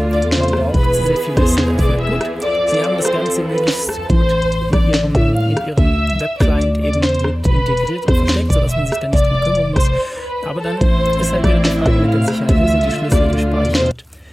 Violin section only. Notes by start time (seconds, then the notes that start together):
0.11 D5 D6
0.32 C5 C6
0.74 B4 B5
1.37 C5 C6
1.79 D5 D6
2.00 E5 E6
2.42 D5 D6
3.05 C5 C6
3.47 B4 B5
3.89 A4 A5
4.10 C5 C6
4.73 D5 D6
5.15 E5 E6
5.36 F5 F6
5.78 E5 E6
6.41 D5 D6
6.82 D5 D6
7.04 C5 C6
7.45 B4 B5
8.08 C5 C6
8.50 D5 D6
8.71 E5 E6
9.13 D5 D6
9.76 C5 C6
10.18 B4 B5
10.60 A4 A5
10.81 C5 C6
11.44 D5 D6
11.86 E5 E6
12.07 F5 F6
12.49 E5 E6
13.12 D5 D6
13.54 D5 D6
13.75 C5 C6